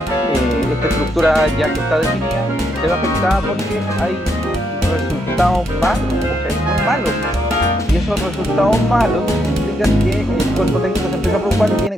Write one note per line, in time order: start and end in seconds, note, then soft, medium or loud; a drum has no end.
0.05 0.22 D2 medium
0.05 0.24 G3 soft
0.05 0.24 B3 soft
0.05 0.25 F4 soft
0.05 0.83 G4 medium
0.05 0.26 A4 soft
0.05 0.34 A4 medium
0.05 0.84 B4 medium
0.05 0.83 F5 medium
0.05 0.84 A5 medium
0.05 kick soft
0.05 ride medium
0.09 0.34 B3 medium
0.09 0.34 F4 medium
0.09 0.34 C#5 loud
0.23 0.33 F3 medium
0.23 0.33 A3 medium
0.23 0.33 B3 medium
0.23 0.34 G4 medium
0.23 muted upright bass stroke soft
0.33 0.62 C#2 medium
0.33 0.52 G3 medium
0.33 0.63 A3 medium
0.33 0.52 B3 medium
0.33 0.63 D4 medium
0.33 0.52 F4 medium
0.33 0.64 F4 medium
0.33 0.53 A4 medium
0.33 0.64 B4 medium
0.33 kick soft
0.33 snare medium
0.33 hi-hat pedal medium
0.33 ride medium
0.51 0.61 F3 medium
0.51 0.61 A3 medium
0.51 0.61 B3 medium
0.51 0.62 C#4 medium
0.51 ride soft
0.62 0.90 B1 medium
0.62 0.79 F3 medium
0.62 0.80 G3 soft
0.62 0.81 B3 soft
0.62 0.80 B3 medium
0.62 0.79 D4 medium
0.62 0.81 F4 soft
0.62 0.79 A4 medium
0.62 0.82 A4 soft
0.62 kick soft
0.62 ride medium
0.80 1.06 F3 medium
0.80 1.06 B3 medium
0.80 1.06 D4 medium
0.80 1.06 A4 medium
0.89 1.18 A1 medium
0.89 1.08 G3 medium
0.89 1.08 B3 medium
0.89 1.08 F4 medium
0.89 1.09 A4 medium
0.89 kick soft
0.89 snare medium
0.89 hi-hat pedal medium
0.89 ride medium
1.07 ride soft
1.17 1.46 F#1 medium
1.17 1.36 F#2 soft
1.17 1.36 F3 soft
1.17 1.27 G#3 medium
1.17 1.37 A#3 medium
1.17 1.27 C#4 medium
1.17 1.38 C#4 medium
1.17 1.27 F4 medium
1.17 1.27 C5 medium
1.17 kick soft
1.17 ride medium
1.35 1.62 F#3 medium
1.35 1.62 C#4 medium
1.35 1.62 F4 medium
1.35 1.62 A#4 medium
1.35 snare medium
1.35 ride medium
1.46 1.62 G#1 medium
1.46 1.64 F#2 medium
1.46 1.64 F3 soft
1.46 1.65 A#3 medium
1.46 1.65 C#4 medium
1.46 hi-hat pedal medium
1.63 1.73 F3 medium
1.63 1.76 G#3 medium
1.63 1.73 A#3 medium
1.63 1.74 C#4 medium
1.63 1.76 C#4 medium
1.63 1.76 F4 medium
1.63 1.71 F#4 medium
1.63 1.74 F#4 medium
1.63 1.76 C5 medium
1.63 1.71 C#5 medium
1.63 1.71 F5 medium
1.63 1.71 A#5 medium
1.63 muted upright bass stroke soft
1.63 ride soft
1.74 2.02 A#1 medium
1.74 1.92 F#2 soft
1.74 1.93 F3 soft
1.74 1.93 A#3 soft
1.74 2.02 A#3 medium
1.74 1.94 C#4 soft
1.74 2.02 F4 medium
1.74 2.02 F#4 medium
1.74 2.02 C5 medium
1.74 kick soft
1.74 ride medium
2.02 2.30 C2 medium
2.02 2.20 F#2 medium
2.02 2.21 F3 medium
2.02 2.21 A#3 medium
2.02 2.11 C4 medium
2.02 2.21 C#4 medium
2.02 2.11 F4 medium
2.02 2.11 G#4 medium
2.02 2.11 D#5 medium
2.02 kick soft
2.02 snare medium
2.02 hi-hat pedal medium
2.02 ride medium
2.20 2.46 A#3 medium
2.20 2.46 F4 medium
2.20 2.46 G#4 medium
2.20 2.46 C#5 medium
2.31 2.58 A#1 medium
2.31 2.48 A#2 soft
2.31 2.49 F3 soft
2.31 2.50 G#3 soft
2.31 2.50 C#4 medium
2.31 kick soft
2.31 ride medium
2.47 2.57 F3 soft
2.47 2.70 G#3 medium
2.47 2.57 A#3 medium
2.47 2.57 C#4 medium
2.47 2.70 C#4 medium
2.47 2.70 F4 medium
2.47 2.58 G#4 medium
2.47 2.70 A#4 medium
2.59 2.86 C#2 medium
2.59 2.76 A#2 medium
2.59 2.77 F3 medium
2.59 2.77 G#3 medium
2.59 2.78 C#4 medium
2.59 kick soft
2.59 snare medium
2.59 hi-hat pedal medium
2.59 ride medium
2.72 2.83 G4 medium
2.72 2.87 G#4 medium
2.72 2.76 C5 medium
2.72 2.83 C#5 medium
2.72 2.83 D#5 medium
2.72 2.83 A#5 medium
2.72 ride soft
2.76 2.87 A#3 medium
2.76 2.87 F4 medium
2.76 2.87 C#5 medium
2.86 3.13 D#2 medium
2.86 3.04 D#3 soft
2.86 3.05 A#3 soft
2.86 3.05 C#4 soft
2.86 3.29 C#4 medium
2.86 3.29 G4 medium
2.86 3.06 G4 soft
2.86 3.29 A#4 medium
2.86 3.29 D#5 medium
2.86 snare soft
3.02 3.13 D#3 medium
3.02 3.13 A#3 medium
3.02 3.14 C#4 soft
3.02 3.40 G4 medium
3.02 3.14 G4 medium
3.02 3.40 C#5 medium
3.02 3.40 D#5 medium
3.02 3.40 C#6 loud
3.02 snare medium
3.14 3.41 G2 medium
3.14 3.32 D#3 medium
3.14 3.33 A#3 medium
3.14 3.33 C#4 medium
3.14 3.34 G4 medium
3.14 snare medium
3.14 hi-hat pedal medium
3.31 kick medium
3.31 crash medium
3.41 3.60 G#2 soft
3.41 3.69 G#2 medium
3.41 3.57 D#3 medium
3.41 3.50 G3 medium
3.41 3.60 G3 soft
3.41 3.57 G#3 soft
3.41 3.57 C4 soft
3.41 3.50 C4 medium
3.41 3.61 C4 soft
3.41 3.50 D#4 medium
3.41 3.61 D#4 medium
3.41 3.58 G4 medium
3.41 3.51 A#4 medium
3.41 kick soft
3.59 3.85 D#3 medium
3.59 3.85 G3 medium
3.59 3.86 C4 medium
3.59 3.86 G#4 medium
3.59 snare medium
3.59 ride medium
3.70 3.97 G2 medium
3.70 3.88 G#2 medium
3.70 3.88 G3 medium
3.70 3.89 C4 soft
3.70 3.89 D#4 medium
3.70 hi-hat pedal medium
3.80 snare soft
3.87 3.99 G#3 medium
3.87 3.99 D#4 medium
3.87 3.95 G4 medium
3.87 3.99 G4 medium
3.87 3.95 C5 medium
3.87 3.99 C5 medium
3.87 3.95 D#5 medium
3.87 3.94 G#5 medium
3.87 snare soft
3.97 4.25 F2 medium
3.97 4.15 G#2 soft
3.97 4.16 G3 soft
3.97 4.25 G#3 medium
3.97 4.17 C4 soft
3.97 4.25 D#4 medium
3.97 4.17 D#4 soft
3.97 4.25 G4 medium
3.97 4.25 C5 medium
3.97 kick soft
3.97 ride medium
4.25 4.53 D#2 medium
4.25 4.43 G#2 medium
4.25 4.44 G3 medium
4.25 4.44 C4 medium
4.25 4.55 C4 medium
4.25 4.45 D#4 medium
4.25 4.53 G4 medium
4.25 4.55 G#4 medium
4.25 4.55 D#5 medium
4.25 kick soft
4.25 snare medium
4.25 hi-hat pedal medium
4.25 ride medium
4.43 4.53 F3 medium
4.43 4.53 A#3 medium
4.43 4.53 D4 medium
4.43 4.54 G4 medium
4.43 ride soft
4.54 4.72 G2 soft
4.54 4.81 G2 medium
4.54 4.72 F3 soft
4.54 4.81 A#3 medium
4.54 4.73 A#3 soft
4.54 4.73 D4 soft
4.54 4.80 F4 medium
4.54 4.80 G4 medium
4.54 4.82 D5 medium
4.54 kick soft
4.54 ride medium
4.81 5.09 F2 medium
4.81 4.99 G2 medium
4.81 5.00 F3 medium
4.81 5.08 A#3 medium
4.81 5.00 A#3 medium
4.81 5.01 D4 medium
4.81 5.08 F4 medium
4.81 5.08 G4 medium
4.81 5.08 C5 medium
4.81 kick soft
4.81 snare medium
4.81 hi-hat pedal medium
4.81 ride medium
4.98 5.09 E3 medium
4.98 5.09 A#3 medium
4.98 5.09 C4 medium
4.98 5.09 G4 medium
4.98 ride soft
5.09 5.37 C2 medium
5.09 5.27 C3 soft
5.09 5.28 G3 soft
5.09 5.26 G3 medium
5.09 5.28 A#3 soft
5.09 5.26 C4 medium
5.09 5.26 E4 medium
5.09 5.29 E4 soft
5.09 5.26 A#4 medium
5.09 kick soft
5.09 ride medium
5.26 5.36 E3 medium
5.26 5.37 A#3 medium
5.26 5.37 C4 medium
5.26 5.34 E4 medium
5.26 5.37 G4 medium
5.26 5.34 A#4 medium
5.26 5.34 C5 medium
5.26 5.34 G5 medium
5.37 5.53 A#1 medium
5.37 5.55 C3 medium
5.37 5.56 G3 medium
5.37 5.56 A#3 medium
5.37 5.57 E4 medium
5.37 kick soft
5.37 snare medium
5.37 hi-hat pedal medium
5.37 ride medium
5.54 muted upright bass stroke soft
5.54 kick soft
5.54 ride soft
5.65 5.93 F1 medium
5.65 5.83 F2 soft
5.65 5.84 D#3 soft
5.65 5.82 G3 medium
5.65 5.84 G#3 medium
5.65 5.82 C4 medium
5.65 5.82 D#4 medium
5.65 5.83 A#4 medium
5.65 kick soft
5.65 ride medium
5.69 5.85 C4 medium
5.82 6.12 F3 medium
5.82 6.12 C4 medium
5.82 6.11 D#4 medium
5.82 5.90 F4 medium
5.82 6.12 G#4 medium
5.82 5.90 C5 medium
5.82 5.90 D#5 medium
5.82 5.90 G#5 medium
5.82 snare medium
5.82 ride medium
5.92 6.21 G#1 loud
5.92 6.11 F2 soft
5.92 6.11 D#3 medium
5.92 6.12 G#3 medium
5.92 6.12 C4 medium
5.92 hi-hat pedal medium
6.10 6.20 F3 medium
6.10 6.21 G#3 medium
6.10 6.21 C4 medium
6.10 6.21 D#4 medium
6.10 6.21 F4 medium
6.10 6.21 G#4 medium
6.10 6.21 C5 medium
6.10 ride soft
6.21 6.49 C#2 medium
6.21 6.39 F2 soft
6.21 6.40 D#3 soft
6.21 6.48 G#3 medium
6.21 6.40 G#3 soft
6.21 6.41 C4 soft
6.21 6.48 D#4 medium
6.21 6.48 F4 medium
6.21 6.48 C5 medium
6.21 kick soft
6.21 ride medium
6.49 6.76 D#2 medium
6.49 6.67 F2 medium
6.49 6.67 D#3 medium
6.49 6.68 G#3 medium
6.49 6.77 C4 medium
6.49 6.68 C4 medium
6.49 6.77 F4 medium
6.49 6.77 G#4 medium
6.49 6.77 D#5 loud
6.49 kick soft
6.49 snare medium
6.49 hi-hat pedal medium
6.49 ride medium
6.65 7.03 F4 medium
6.65 7.03 C5 medium
6.65 7.03 D#5 medium
6.65 7.03 G#5 loud
6.77 7.04 C2 medium
6.77 6.95 F2 soft
6.77 6.95 D#3 soft
6.77 7.04 G#3 medium
6.77 6.96 G#3 soft
6.77 6.96 C4 medium
6.77 7.04 D#4 medium
6.77 7.03 F4 medium
6.77 7.04 C5 medium
6.77 kick soft
6.77 ride medium
7.04 7.32 C#2 medium
7.04 7.23 F2 soft
7.04 7.23 D#3 medium
7.04 7.31 G#3 medium
7.04 7.24 G#3 medium
7.04 7.24 C4 medium
7.04 7.31 D#4 medium
7.04 7.31 F4 medium
7.04 7.31 C5 medium
7.04 kick soft
7.04 snare medium
7.04 hi-hat pedal medium
7.04 ride medium
7.21 7.29 F4 medium
7.21 7.29 A#4 medium
7.21 7.29 D5 medium
7.21 7.30 G#5 medium
7.21 ride soft
7.32 7.60 D2 medium
7.32 7.50 A#2 soft
7.32 7.51 F3 soft
7.32 7.52 G#3 soft
7.32 7.50 A#3 medium
7.32 7.52 D4 soft
7.32 7.50 F4 medium
7.32 7.49 G#4 medium
7.32 7.50 D5 loud
7.32 kick soft
7.32 ride medium
7.49 7.60 F3 medium
7.49 7.60 A#3 medium
7.49 7.76 D4 medium
7.49 7.60 D4 medium
7.49 7.76 G#4 medium
7.49 7.60 G#4 medium
7.49 7.76 A#4 medium
7.49 7.76 F5 loud
7.49 snare medium
7.49 ride medium
7.60 7.88 F2 medium
7.60 7.78 A#2 medium
7.60 7.79 F3 medium
7.60 7.79 G#3 medium
7.60 7.80 D4 medium
7.60 7.72 F4 medium
7.60 7.72 A#4 medium
7.60 7.72 D5 medium
7.60 7.72 G5 medium
7.60 hi-hat pedal medium
7.78 snare medium
7.88 8.16 D#2 medium
7.88 8.06 D#3 soft
7.88 8.07 G3 medium
7.88 8.08 A#3 medium
7.88 8.08 D4 soft
7.88 kick medium
7.88 crash medium
8.16 8.44 D2 medium
8.16 8.25 D3 medium
8.16 8.34 D#3 medium
8.16 8.25 D#3 medium
8.16 8.35 G3 medium
8.16 8.25 G3 medium
8.16 8.35 A#3 medium
8.16 8.25 A#3 medium
8.16 8.35 D4 medium
8.16 kick soft
8.16 snare medium
8.16 hi-hat pedal medium
8.16 ride medium
8.33 8.44 D3 medium
8.33 8.45 F3 medium
8.33 8.44 G#3 medium
8.33 8.44 C4 medium
8.33 ride soft
8.43 8.72 C2 medium
8.43 8.62 D#3 soft
8.43 8.71 D#3 medium
8.43 8.62 G3 soft
8.43 8.63 A#3 medium
8.43 8.71 A#3 medium
8.43 8.71 D4 medium
8.43 8.63 D4 soft
8.43 8.71 G4 loud
8.43 kick soft
8.43 ride medium
8.61 8.71 D#3 medium
8.61 8.71 G3 medium
8.61 8.72 A#3 medium
8.61 8.72 D4 medium
8.61 8.72 G4 medium
8.71 9.00 A#1 loud
8.71 8.89 D#3 medium
8.71 8.90 G3 medium
8.71 8.90 A#3 medium
8.71 9.01 A#3 medium
8.71 8.90 D4 medium
8.71 9.01 D4 medium
8.71 9.01 D#4 medium
8.71 9.01 F4 medium
8.71 kick soft
8.71 snare medium
8.71 hi-hat pedal medium
8.71 ride medium
8.98 9.16 G#1 medium
8.98 9.17 G#2 soft
8.98 9.17 D#3 medium
8.98 9.18 F#3 soft
8.98 9.16 G#3 medium
8.98 9.16 B3 medium
8.98 9.18 B3 soft
8.98 9.19 D#4 medium
8.98 9.17 F#4 loud
8.98 kick soft
8.98 ride medium
9.17 9.45 F#3 medium
9.17 9.44 G#3 medium
9.17 9.44 B3 medium
9.17 9.45 D#4 medium
9.17 muted upright bass stroke soft
9.27 9.55 D#2 medium
9.27 9.45 G#2 medium
9.27 9.43 F#3 medium
9.27 9.46 F#3 medium
9.27 9.43 G#3 soft
9.27 9.43 B3 soft
9.27 9.46 B3 medium
9.27 9.43 D#4 medium
9.27 9.46 D#4 medium
9.27 9.43 G#4 medium
9.27 kick soft
9.27 snare medium
9.27 hi-hat pedal medium
9.27 ride medium
9.44 9.97 F3 medium
9.44 9.97 G#3 medium
9.44 9.97 B3 medium
9.44 9.97 C#4 medium
9.44 snare soft
9.44 ride soft
9.55 9.83 C#2 medium
9.55 9.73 C#3 soft
9.55 9.74 G#3 soft
9.55 9.74 B3 medium
9.55 9.75 F4 soft
9.55 kick soft
9.55 ride medium
9.83 10.11 G#1 loud
9.83 10.01 C#3 medium
9.83 10.12 F3 medium
9.83 10.12 G#3 medium
9.83 10.02 G#3 medium
9.83 10.12 B3 medium
9.83 10.02 B3 medium
9.83 10.12 C#4 medium
9.83 10.12 D#4 medium
9.83 10.03 F4 medium
9.83 kick soft
9.83 snare medium
9.83 hi-hat pedal medium
9.83 ride medium
10.01 ride medium
10.11 10.39 F#1 medium
10.11 10.29 F#2 medium
10.11 10.30 F3 medium
10.11 10.30 A#3 medium
10.11 10.31 C#4 medium
10.11 kick soft
10.11 ride medium
10.28 10.38 F#3 medium
10.28 10.39 A#3 medium
10.28 10.39 C#4 medium
10.28 10.39 F4 medium
10.28 10.39 A#4 medium
10.39 10.67 G#1 medium
10.39 10.57 F#2 medium
10.39 10.57 C#3 medium
10.39 10.57 F3 medium
10.39 10.56 F3 medium
10.39 10.56 G#3 medium
10.39 10.58 A#3 medium
10.39 10.56 C4 medium
10.39 10.58 C#4 medium
10.39 kick soft
10.39 snare medium
10.39 hi-hat pedal medium
10.39 ride medium
10.56 10.68 F3 medium
10.56 10.66 F#3 medium
10.56 10.68 F#3 medium
10.56 10.66 A#3 medium
10.56 10.68 A#3 medium
10.56 10.66 C#4 medium
10.56 10.68 C#4 medium
10.56 10.67 F4 medium
10.56 10.67 A#4 medium
10.56 ride medium
10.66 10.83 A#1 medium
10.66 10.84 F#2 soft
10.66 10.85 F3 soft
10.66 10.86 A#3 soft
10.66 10.86 C#4 soft
10.66 kick soft
10.66 ride medium
10.71 10.95 F#3 medium
10.71 10.95 C#4 medium
10.71 10.95 F4 medium
10.71 10.95 G#4 loud
10.84 muted upright bass stroke soft
10.94 11.22 C#2 medium
10.94 11.12 F#2 medium
10.94 11.13 F3 medium
10.94 11.23 F3 medium
10.94 11.13 A#3 medium
10.94 11.14 C#4 medium
10.94 11.23 F#4 medium
10.94 kick soft
10.94 snare medium
10.94 hi-hat pedal medium
10.94 ride medium
10.98 11.23 C#3 medium
10.98 11.23 A#3 medium
11.12 ride soft
11.22 11.40 F2 soft
11.22 11.39 F2 medium
11.22 11.41 D#3 medium
11.22 11.39 F3 medium
11.22 11.41 A3 medium
11.22 11.39 C4 medium
11.22 11.42 C4 soft
11.22 11.39 D#4 medium
11.22 11.39 A4 loud
11.22 kick soft
11.22 ride medium
11.40 11.67 A3 medium
11.40 11.67 C4 medium
11.40 11.67 D#4 medium
11.40 11.68 F4 medium
11.40 muted upright bass stroke soft
11.50 11.68 F2 soft
11.50 11.78 G2 medium
11.50 11.69 D#3 medium
11.50 11.69 A3 medium
11.50 11.69 C4 medium
11.50 kick soft
11.50 snare medium
11.50 hi-hat pedal medium
11.50 ride medium
11.67 11.77 F3 medium
11.67 11.87 F3 medium
11.67 11.77 A3 medium
11.67 11.87 A3 medium
11.67 11.78 C4 medium
11.67 11.87 C4 medium
11.67 11.78 D#4 medium
11.67 11.87 D#4 loud
11.67 11.78 A4 medium
11.67 ride soft
11.78 11.87 F2 soft
11.78 11.87 A2 medium
11.78 11.87 D#3 soft
11.78 11.87 A3 soft
11.78 11.87 C4 soft
11.78 kick soft
11.78 ride medium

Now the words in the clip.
eh, esta estructura ya que está definida se ve afectada porque hay resultados magros, ¿cachai? Muy malos. Y esos resultados malos implican que el cuerpo técnico se empieza a preocupar y tiene